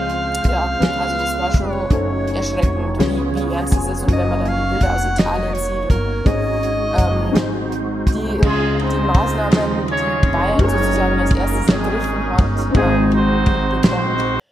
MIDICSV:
0, 0, Header, 1, 7, 480
1, 0, Start_track
1, 0, Key_signature, -5, "major"
1, 0, Tempo, 722892
1, 1266, Time_signature, 6, 3, 24, 8
1, 9560, End_track
2, 0, Start_track
2, 0, Title_t, "Alto saxophone"
2, 0, Program_c, 0, 65
2, 0, Note_on_c, 0, 77, 83
2, 307, Note_off_c, 0, 77, 0
2, 322, Note_on_c, 0, 77, 87
2, 1049, Note_on_c, 0, 73, 69
2, 1059, Note_off_c, 0, 77, 0
2, 1278, Note_off_c, 0, 73, 0
2, 1285, Note_on_c, 0, 73, 65
2, 2213, Note_off_c, 0, 73, 0
2, 2740, Note_on_c, 0, 75, 77
2, 2977, Note_on_c, 0, 77, 80
2, 2987, Note_off_c, 0, 75, 0
2, 3208, Note_on_c, 0, 78, 87
2, 3218, Note_off_c, 0, 77, 0
2, 3444, Note_on_c, 0, 75, 81
2, 3454, Note_off_c, 0, 78, 0
2, 3677, Note_on_c, 0, 73, 71
2, 3687, Note_off_c, 0, 75, 0
2, 3916, Note_off_c, 0, 73, 0
2, 3919, Note_on_c, 0, 70, 70
2, 4165, Note_on_c, 0, 75, 79
2, 4175, Note_off_c, 0, 70, 0
2, 5120, Note_off_c, 0, 75, 0
2, 9560, End_track
3, 0, Start_track
3, 0, Title_t, "Upright piano"
3, 0, Program_c, 1, 0
3, 0, Control_c, 1, 64, 127
3, 0, Note_on_c, 1, 53, 41
3, 0, Note_on_c, 1, 60, 49
3, 0, Note_on_c, 1, 61, 41
3, 0, Note_on_c, 1, 65, 41
3, 0, Note_on_c, 1, 68, 43
3, 0, Note_on_c, 1, 72, 53
3, 513, Note_off_c, 1, 53, 0
3, 521, Note_off_c, 1, 61, 0
3, 526, Note_off_c, 1, 65, 0
3, 526, Note_on_c, 1, 59, 47
3, 531, Note_on_c, 1, 61, 42
3, 533, Note_off_c, 1, 60, 0
3, 535, Note_off_c, 1, 68, 0
3, 536, Note_on_c, 1, 65, 42
3, 538, Note_on_c, 1, 49, 48
3, 545, Note_on_c, 1, 68, 43
3, 547, Note_off_c, 1, 72, 0
3, 550, Control_c, 1, 64, 0
3, 551, Note_on_c, 1, 71, 51
3, 646, Control_c, 1, 64, 127
3, 1238, Note_off_c, 1, 49, 0
3, 1242, Note_off_c, 1, 61, 0
3, 1252, Note_on_c, 1, 61, 45
3, 1258, Note_off_c, 1, 59, 0
3, 1259, Note_on_c, 1, 63, 42
3, 1263, Note_off_c, 1, 65, 0
3, 1265, Note_on_c, 1, 66, 44
3, 1268, Note_off_c, 1, 68, 0
3, 1271, Note_off_c, 1, 71, 0
3, 1274, Control_c, 1, 64, 0
3, 1274, Note_on_c, 1, 69, 46
3, 1278, Note_on_c, 1, 72, 44
3, 1315, Note_off_c, 1, 72, 0
3, 1323, Note_on_c, 1, 73, 47
3, 1409, Control_c, 1, 64, 127
3, 1966, Note_off_c, 1, 61, 0
3, 1976, Note_on_c, 1, 61, 57
3, 1982, Note_on_c, 1, 65, 53
3, 1986, Note_off_c, 1, 63, 0
3, 1986, Note_on_c, 1, 68, 54
3, 1989, Note_off_c, 1, 66, 0
3, 1989, Note_on_c, 1, 49, 58
3, 1990, Note_off_c, 1, 73, 0
3, 1994, Note_off_c, 1, 69, 0
3, 1995, Note_on_c, 1, 71, 53
3, 1997, Control_c, 1, 64, 0
3, 2000, Note_on_c, 1, 73, 70
3, 2105, Control_c, 1, 64, 127
3, 2227, Note_on_c, 1, 77, 52
3, 2453, Note_off_c, 1, 77, 0
3, 2465, Note_on_c, 1, 80, 59
3, 2670, Note_off_c, 1, 61, 0
3, 2680, Note_on_c, 1, 61, 48
3, 2685, Note_off_c, 1, 49, 0
3, 2692, Note_off_c, 1, 80, 0
3, 2695, Note_on_c, 1, 63, 46
3, 2708, Note_off_c, 1, 65, 0
3, 2708, Note_on_c, 1, 66, 43
3, 2711, Note_off_c, 1, 68, 0
3, 2715, Note_off_c, 1, 71, 0
3, 2718, Note_off_c, 1, 73, 0
3, 2719, Note_on_c, 1, 69, 35
3, 2722, Control_c, 1, 64, 0
3, 2734, Note_on_c, 1, 73, 52
3, 2759, Note_off_c, 1, 69, 0
3, 2763, Note_on_c, 1, 70, 43
3, 2824, Control_c, 1, 64, 127
3, 4112, Note_off_c, 1, 61, 0
3, 4120, Note_off_c, 1, 63, 0
3, 4126, Note_off_c, 1, 66, 0
3, 4139, Note_off_c, 1, 73, 0
3, 4143, Note_on_c, 1, 61, 50
3, 4148, Note_on_c, 1, 63, 44
3, 4152, Note_on_c, 1, 44, 47
3, 4153, Note_on_c, 1, 66, 46
3, 4154, Note_off_c, 1, 70, 0
3, 4161, Note_on_c, 1, 68, 45
3, 4165, Control_c, 1, 64, 0
3, 4166, Note_on_c, 1, 73, 54
3, 4281, Control_c, 1, 64, 127
3, 4847, Note_off_c, 1, 44, 0
3, 4851, Note_off_c, 1, 63, 0
3, 4855, Note_on_c, 1, 60, 58
3, 4858, Note_off_c, 1, 66, 0
3, 4861, Note_on_c, 1, 63, 54
3, 4865, Note_off_c, 1, 68, 0
3, 4868, Note_on_c, 1, 44, 59
3, 4868, Note_on_c, 1, 66, 53
3, 4869, Note_off_c, 1, 61, 0
3, 4874, Note_on_c, 1, 68, 54
3, 4880, Note_on_c, 1, 72, 66
3, 4881, Note_off_c, 1, 73, 0
3, 4882, Control_c, 1, 64, 0
3, 4990, Control_c, 1, 64, 127
3, 5565, Note_off_c, 1, 44, 0
3, 5569, Note_on_c, 1, 56, 54
3, 5573, Note_off_c, 1, 63, 0
3, 5583, Note_on_c, 1, 63, 51
3, 5585, Note_off_c, 1, 60, 0
3, 5591, Note_off_c, 1, 66, 0
3, 5594, Note_off_c, 1, 68, 0
3, 5595, Note_on_c, 1, 49, 57
3, 5597, Note_off_c, 1, 72, 0
3, 5598, Note_on_c, 1, 65, 51
3, 5604, Control_c, 1, 64, 0
3, 5609, Note_on_c, 1, 68, 50
3, 5621, Note_on_c, 1, 84, 65
3, 5708, Control_c, 1, 64, 127
3, 6287, Note_off_c, 1, 49, 0
3, 6992, Note_off_c, 1, 56, 0
3, 6998, Note_off_c, 1, 63, 0
3, 7004, Note_on_c, 1, 61, 58
3, 7006, Note_off_c, 1, 65, 0
3, 7012, Note_off_c, 1, 68, 0
3, 7017, Note_off_c, 1, 84, 0
3, 7018, Note_on_c, 1, 63, 56
3, 7032, Note_on_c, 1, 66, 56
3, 7039, Control_c, 1, 64, 0
3, 7045, Note_on_c, 1, 68, 56
3, 7058, Note_on_c, 1, 70, 63
3, 7135, Control_c, 1, 64, 127
3, 8425, Note_off_c, 1, 61, 0
3, 8432, Note_off_c, 1, 63, 0
3, 8437, Note_on_c, 1, 60, 59
3, 8439, Note_off_c, 1, 66, 0
3, 8445, Note_off_c, 1, 68, 0
3, 8450, Note_on_c, 1, 63, 55
3, 8452, Note_off_c, 1, 70, 0
3, 8465, Note_on_c, 1, 66, 57
3, 8466, Note_on_c, 1, 44, 60
3, 8474, Control_c, 1, 64, 0
3, 8478, Note_on_c, 1, 68, 52
3, 8491, Note_on_c, 1, 72, 71
3, 8581, Control_c, 1, 64, 127
3, 9156, Note_off_c, 1, 44, 0
3, 9560, Note_off_c, 1, 60, 0
3, 9560, Note_off_c, 1, 63, 0
3, 9560, Note_off_c, 1, 66, 0
3, 9560, Note_off_c, 1, 68, 0
3, 9560, Note_off_c, 1, 72, 0
3, 9560, End_track
4, 0, Start_track
4, 0, Title_t, "Horn section"
4, 0, Program_c, 2, 61
4, 5606, Note_on_c, 2, 65, 62
4, 5609, Note_on_c, 2, 60, 60
4, 5613, Note_on_c, 2, 56, 82
4, 5613, Note_on_c, 2, 68, 89
4, 5827, Note_off_c, 2, 56, 0
4, 5827, Note_off_c, 2, 68, 0
4, 5838, Note_off_c, 2, 65, 0
4, 5844, Note_on_c, 2, 63, 69
4, 5846, Note_on_c, 2, 65, 71
4, 5848, Note_off_c, 2, 60, 0
4, 5848, Note_on_c, 2, 60, 82
4, 5848, Note_on_c, 2, 72, 90
4, 6314, Note_off_c, 2, 60, 0
4, 6314, Note_off_c, 2, 72, 0
4, 6322, Note_on_c, 2, 60, 75
4, 6322, Note_on_c, 2, 72, 81
4, 6531, Note_off_c, 2, 63, 0
4, 6532, Note_off_c, 2, 65, 0
4, 6540, Note_off_c, 2, 60, 0
4, 6540, Note_off_c, 2, 72, 0
4, 6570, Note_on_c, 2, 65, 67
4, 6570, Note_on_c, 2, 68, 71
4, 6571, Note_on_c, 2, 61, 90
4, 6571, Note_on_c, 2, 73, 97
4, 7013, Note_off_c, 2, 61, 0
4, 7013, Note_off_c, 2, 65, 0
4, 7013, Note_off_c, 2, 68, 0
4, 7013, Note_off_c, 2, 73, 0
4, 7045, Note_on_c, 2, 61, 92
4, 7045, Note_on_c, 2, 68, 74
4, 7045, Note_on_c, 2, 73, 100
4, 7046, Note_on_c, 2, 70, 76
4, 7489, Note_off_c, 2, 61, 0
4, 7489, Note_off_c, 2, 73, 0
4, 7513, Note_off_c, 2, 70, 0
4, 7521, Note_on_c, 2, 58, 72
4, 7521, Note_on_c, 2, 70, 78
4, 7729, Note_off_c, 2, 68, 0
4, 7754, Note_off_c, 2, 58, 0
4, 7754, Note_off_c, 2, 70, 0
4, 7765, Note_on_c, 2, 56, 78
4, 7765, Note_on_c, 2, 68, 85
4, 7766, Note_on_c, 2, 63, 61
4, 7767, Note_on_c, 2, 61, 65
4, 8294, Note_off_c, 2, 56, 0
4, 8294, Note_off_c, 2, 68, 0
4, 8448, Note_off_c, 2, 61, 0
4, 8448, Note_off_c, 2, 63, 0
4, 8479, Note_on_c, 2, 56, 91
4, 8479, Note_on_c, 2, 63, 73
4, 8479, Note_on_c, 2, 68, 98
4, 8481, Note_on_c, 2, 60, 71
4, 8695, Note_off_c, 2, 56, 0
4, 8695, Note_off_c, 2, 68, 0
4, 8711, Note_off_c, 2, 63, 0
4, 8717, Note_off_c, 2, 60, 0
4, 8717, Note_on_c, 2, 60, 102
4, 8717, Note_on_c, 2, 72, 111
4, 8719, Note_on_c, 2, 63, 82
4, 8720, Note_on_c, 2, 66, 78
4, 9184, Note_off_c, 2, 60, 0
4, 9184, Note_off_c, 2, 72, 0
4, 9185, Note_off_c, 2, 66, 0
4, 9186, Note_off_c, 2, 63, 0
4, 9192, Note_on_c, 2, 60, 89
4, 9192, Note_on_c, 2, 72, 97
4, 9193, Note_on_c, 2, 66, 76
4, 9194, Note_on_c, 2, 63, 71
4, 9560, Note_off_c, 2, 60, 0
4, 9560, Note_off_c, 2, 63, 0
4, 9560, Note_off_c, 2, 66, 0
4, 9560, Note_off_c, 2, 72, 0
4, 9560, End_track
5, 0, Start_track
5, 0, Title_t, "Tonewheel organ"
5, 0, Program_c, 3, 16
5, 0, Note_on_c, 3, 56, 50
5, 0, Note_on_c, 3, 65, 47
5, 0, Note_on_c, 3, 72, 52
5, 533, Note_off_c, 3, 56, 0
5, 533, Note_off_c, 3, 65, 0
5, 540, Note_off_c, 3, 72, 0
5, 540, Note_on_c, 3, 61, 42
5, 541, Note_on_c, 3, 56, 51
5, 541, Note_on_c, 3, 65, 47
5, 543, Note_on_c, 3, 71, 53
5, 1265, Note_off_c, 3, 61, 0
5, 1266, Note_off_c, 3, 56, 0
5, 1266, Note_off_c, 3, 65, 0
5, 1267, Note_off_c, 3, 71, 0
5, 1268, Note_on_c, 3, 57, 48
5, 1269, Note_on_c, 3, 63, 48
5, 1269, Note_on_c, 3, 66, 44
5, 1272, Note_on_c, 3, 73, 50
5, 1977, Note_off_c, 3, 73, 0
5, 1985, Note_on_c, 3, 73, 64
5, 1986, Note_on_c, 3, 59, 65
5, 1987, Note_on_c, 3, 65, 55
5, 1988, Note_on_c, 3, 68, 59
5, 1991, Note_off_c, 3, 57, 0
5, 1991, Note_off_c, 3, 63, 0
5, 1991, Note_off_c, 3, 66, 0
5, 2700, Note_off_c, 3, 73, 0
5, 2708, Note_on_c, 3, 58, 50
5, 2708, Note_on_c, 3, 73, 55
5, 2709, Note_on_c, 3, 63, 51
5, 2709, Note_on_c, 3, 66, 49
5, 2711, Note_off_c, 3, 59, 0
5, 2711, Note_off_c, 3, 65, 0
5, 2712, Note_off_c, 3, 68, 0
5, 4127, Note_off_c, 3, 58, 0
5, 4127, Note_off_c, 3, 63, 0
5, 4127, Note_off_c, 3, 66, 0
5, 4127, Note_off_c, 3, 73, 0
5, 4156, Note_on_c, 3, 63, 44
5, 4156, Note_on_c, 3, 66, 44
5, 4157, Note_on_c, 3, 56, 48
5, 4158, Note_on_c, 3, 73, 59
5, 4864, Note_off_c, 3, 63, 0
5, 4865, Note_off_c, 3, 66, 0
5, 4867, Note_off_c, 3, 56, 0
5, 4872, Note_on_c, 3, 63, 59
5, 4873, Note_on_c, 3, 66, 57
5, 4874, Note_on_c, 3, 72, 66
5, 4875, Note_on_c, 3, 56, 61
5, 4877, Note_off_c, 3, 73, 0
5, 5583, Note_off_c, 3, 56, 0
5, 5584, Note_off_c, 3, 63, 0
5, 5588, Note_on_c, 3, 49, 55
5, 5589, Note_on_c, 3, 65, 54
5, 5591, Note_on_c, 3, 56, 59
5, 5592, Note_on_c, 3, 63, 54
5, 5592, Note_on_c, 3, 75, 65
5, 5593, Note_off_c, 3, 66, 0
5, 5594, Note_off_c, 3, 72, 0
5, 7001, Note_off_c, 3, 49, 0
5, 7001, Note_off_c, 3, 65, 0
5, 7003, Note_off_c, 3, 56, 0
5, 7003, Note_off_c, 3, 63, 0
5, 7003, Note_off_c, 3, 75, 0
5, 7033, Note_on_c, 3, 61, 58
5, 7033, Note_on_c, 3, 66, 57
5, 7034, Note_on_c, 3, 63, 62
5, 7034, Note_on_c, 3, 70, 64
5, 7035, Note_on_c, 3, 56, 64
5, 8439, Note_off_c, 3, 61, 0
5, 8440, Note_off_c, 3, 63, 0
5, 8440, Note_off_c, 3, 66, 0
5, 8440, Note_off_c, 3, 70, 0
5, 8441, Note_off_c, 3, 56, 0
5, 8465, Note_on_c, 3, 63, 61
5, 8466, Note_on_c, 3, 66, 61
5, 8467, Note_on_c, 3, 56, 67
5, 8467, Note_on_c, 3, 60, 61
5, 8469, Note_on_c, 3, 72, 74
5, 9560, Note_off_c, 3, 56, 0
5, 9560, Note_off_c, 3, 60, 0
5, 9560, Note_off_c, 3, 63, 0
5, 9560, Note_off_c, 3, 66, 0
5, 9560, Note_off_c, 3, 72, 0
5, 9560, End_track
6, 0, Start_track
6, 0, Title_t, "Upright bass"
6, 0, Program_c, 4, 32
6, 0, Note_on_c, 4, 37, 74
6, 274, Note_off_c, 4, 37, 0
6, 299, Note_on_c, 4, 36, 68
6, 522, Note_off_c, 4, 36, 0
6, 535, Note_on_c, 4, 37, 73
6, 995, Note_off_c, 4, 37, 0
6, 1025, Note_on_c, 4, 29, 63
6, 1247, Note_off_c, 4, 29, 0
6, 1266, Note_on_c, 4, 30, 76
6, 1722, Note_off_c, 4, 30, 0
6, 1749, Note_on_c, 4, 29, 75
6, 1970, Note_off_c, 4, 29, 0
6, 1989, Note_on_c, 4, 37, 73
6, 2445, Note_off_c, 4, 37, 0
6, 2471, Note_on_c, 4, 29, 67
6, 2693, Note_off_c, 4, 29, 0
6, 2712, Note_on_c, 4, 30, 83
6, 3167, Note_off_c, 4, 30, 0
6, 3193, Note_on_c, 4, 29, 73
6, 3888, Note_off_c, 4, 29, 0
6, 3918, Note_on_c, 4, 31, 69
6, 4138, Note_off_c, 4, 31, 0
6, 4157, Note_on_c, 4, 32, 76
6, 4610, Note_off_c, 4, 32, 0
6, 4635, Note_on_c, 4, 30, 81
6, 4856, Note_off_c, 4, 30, 0
6, 4876, Note_on_c, 4, 32, 74
6, 5329, Note_off_c, 4, 32, 0
6, 5357, Note_on_c, 4, 36, 69
6, 5577, Note_off_c, 4, 36, 0
6, 5596, Note_on_c, 4, 37, 95
6, 6314, Note_off_c, 4, 37, 0
6, 6314, Note_on_c, 4, 39, 81
6, 6766, Note_off_c, 4, 39, 0
6, 6794, Note_on_c, 4, 29, 90
6, 7013, Note_off_c, 4, 29, 0
6, 7031, Note_on_c, 4, 30, 95
6, 7722, Note_off_c, 4, 30, 0
6, 7746, Note_on_c, 4, 32, 80
6, 8198, Note_off_c, 4, 32, 0
6, 8225, Note_on_c, 4, 31, 83
6, 8445, Note_off_c, 4, 31, 0
6, 8464, Note_on_c, 4, 32, 110
6, 9155, Note_off_c, 4, 32, 0
6, 9183, Note_on_c, 4, 34, 83
6, 9560, Note_off_c, 4, 34, 0
6, 9560, End_track
7, 0, Start_track
7, 0, Title_t, "Drums"
7, 62, Note_on_c, 9, 42, 39
7, 128, Note_off_c, 9, 42, 0
7, 291, Note_on_c, 9, 42, 58
7, 299, Note_on_c, 9, 36, 63
7, 358, Note_off_c, 9, 42, 0
7, 366, Note_off_c, 9, 36, 0
7, 544, Note_on_c, 9, 42, 72
7, 552, Note_on_c, 9, 38, 75
7, 611, Note_off_c, 9, 42, 0
7, 618, Note_off_c, 9, 38, 0
7, 789, Note_on_c, 9, 42, 39
7, 855, Note_off_c, 9, 42, 0
7, 1021, Note_on_c, 9, 42, 59
7, 1024, Note_on_c, 9, 36, 76
7, 1087, Note_off_c, 9, 42, 0
7, 1091, Note_off_c, 9, 36, 0
7, 1264, Note_on_c, 9, 42, 56
7, 1266, Note_on_c, 9, 36, 84
7, 1331, Note_off_c, 9, 42, 0
7, 1332, Note_off_c, 9, 36, 0
7, 1510, Note_on_c, 9, 42, 39
7, 1576, Note_off_c, 9, 42, 0
7, 1742, Note_on_c, 9, 42, 57
7, 1748, Note_on_c, 9, 36, 61
7, 1809, Note_off_c, 9, 42, 0
7, 1814, Note_off_c, 9, 36, 0
7, 1992, Note_on_c, 9, 42, 62
7, 2000, Note_on_c, 9, 38, 82
7, 2059, Note_off_c, 9, 42, 0
7, 2066, Note_off_c, 9, 38, 0
7, 2238, Note_on_c, 9, 42, 43
7, 2305, Note_off_c, 9, 42, 0
7, 2470, Note_on_c, 9, 42, 59
7, 2471, Note_on_c, 9, 36, 70
7, 2536, Note_off_c, 9, 42, 0
7, 2538, Note_off_c, 9, 36, 0
7, 2712, Note_on_c, 9, 36, 79
7, 2713, Note_on_c, 9, 42, 61
7, 2779, Note_off_c, 9, 36, 0
7, 2779, Note_off_c, 9, 42, 0
7, 2957, Note_on_c, 9, 42, 37
7, 3023, Note_off_c, 9, 42, 0
7, 3191, Note_on_c, 9, 42, 56
7, 3194, Note_on_c, 9, 36, 65
7, 3258, Note_off_c, 9, 42, 0
7, 3261, Note_off_c, 9, 36, 0
7, 3441, Note_on_c, 9, 42, 69
7, 3448, Note_on_c, 9, 38, 80
7, 3507, Note_off_c, 9, 42, 0
7, 3515, Note_off_c, 9, 38, 0
7, 3683, Note_on_c, 9, 42, 41
7, 3750, Note_off_c, 9, 42, 0
7, 3917, Note_on_c, 9, 36, 73
7, 3920, Note_on_c, 9, 42, 57
7, 3983, Note_off_c, 9, 36, 0
7, 3986, Note_off_c, 9, 42, 0
7, 4156, Note_on_c, 9, 36, 90
7, 4158, Note_on_c, 9, 42, 55
7, 4223, Note_off_c, 9, 36, 0
7, 4224, Note_off_c, 9, 42, 0
7, 4403, Note_on_c, 9, 42, 40
7, 4469, Note_off_c, 9, 42, 0
7, 4635, Note_on_c, 9, 42, 61
7, 4637, Note_on_c, 9, 36, 61
7, 4702, Note_off_c, 9, 42, 0
7, 4704, Note_off_c, 9, 36, 0
7, 4883, Note_on_c, 9, 42, 70
7, 4891, Note_on_c, 9, 38, 87
7, 4949, Note_off_c, 9, 42, 0
7, 4957, Note_off_c, 9, 38, 0
7, 5127, Note_on_c, 9, 42, 44
7, 5193, Note_off_c, 9, 42, 0
7, 5357, Note_on_c, 9, 36, 68
7, 5359, Note_on_c, 9, 42, 64
7, 5423, Note_off_c, 9, 36, 0
7, 5426, Note_off_c, 9, 42, 0
7, 5596, Note_on_c, 9, 36, 109
7, 5596, Note_on_c, 9, 49, 88
7, 5662, Note_off_c, 9, 36, 0
7, 5662, Note_off_c, 9, 49, 0
7, 5839, Note_on_c, 9, 51, 41
7, 5906, Note_off_c, 9, 51, 0
7, 6071, Note_on_c, 9, 51, 61
7, 6075, Note_on_c, 9, 36, 75
7, 6138, Note_off_c, 9, 51, 0
7, 6141, Note_off_c, 9, 36, 0
7, 6318, Note_on_c, 9, 51, 67
7, 6326, Note_on_c, 9, 38, 106
7, 6384, Note_off_c, 9, 51, 0
7, 6392, Note_off_c, 9, 38, 0
7, 6561, Note_on_c, 9, 51, 41
7, 6627, Note_off_c, 9, 51, 0
7, 6793, Note_on_c, 9, 36, 88
7, 6793, Note_on_c, 9, 51, 59
7, 6859, Note_off_c, 9, 51, 0
7, 6860, Note_off_c, 9, 36, 0
7, 7032, Note_on_c, 9, 36, 94
7, 7033, Note_on_c, 9, 51, 57
7, 7099, Note_off_c, 9, 36, 0
7, 7099, Note_off_c, 9, 51, 0
7, 7274, Note_on_c, 9, 51, 37
7, 7341, Note_off_c, 9, 51, 0
7, 7507, Note_on_c, 9, 51, 61
7, 7510, Note_on_c, 9, 36, 76
7, 7574, Note_off_c, 9, 51, 0
7, 7576, Note_off_c, 9, 36, 0
7, 7752, Note_on_c, 9, 51, 68
7, 7760, Note_on_c, 9, 38, 101
7, 7818, Note_off_c, 9, 51, 0
7, 7826, Note_off_c, 9, 38, 0
7, 7994, Note_on_c, 9, 51, 44
7, 8060, Note_off_c, 9, 51, 0
7, 8223, Note_on_c, 9, 51, 63
7, 8225, Note_on_c, 9, 36, 89
7, 8289, Note_off_c, 9, 51, 0
7, 8292, Note_off_c, 9, 36, 0
7, 8463, Note_on_c, 9, 51, 63
7, 8465, Note_on_c, 9, 36, 100
7, 8529, Note_off_c, 9, 51, 0
7, 8531, Note_off_c, 9, 36, 0
7, 8709, Note_on_c, 9, 51, 41
7, 8775, Note_off_c, 9, 51, 0
7, 8937, Note_on_c, 9, 51, 58
7, 8943, Note_on_c, 9, 36, 81
7, 9004, Note_off_c, 9, 51, 0
7, 9009, Note_off_c, 9, 36, 0
7, 9183, Note_on_c, 9, 51, 72
7, 9190, Note_on_c, 9, 38, 99
7, 9249, Note_off_c, 9, 51, 0
7, 9257, Note_off_c, 9, 38, 0
7, 9427, Note_on_c, 9, 51, 45
7, 9493, Note_off_c, 9, 51, 0
7, 9560, End_track
0, 0, End_of_file